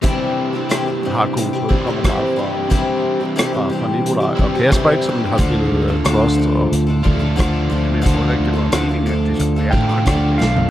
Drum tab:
HH |x---x---x---x---|x---x---x---x---|x---x---x---x---|x---x---x---x---|
SD |----r-------r---|----r-------r---|----r-------r---|----r-------r-o-|
FT |----------------|----------------|----------------|---------------o|
BD |o---------o-o---|o---------o-o---|o---------o-o---|o---------o-o---|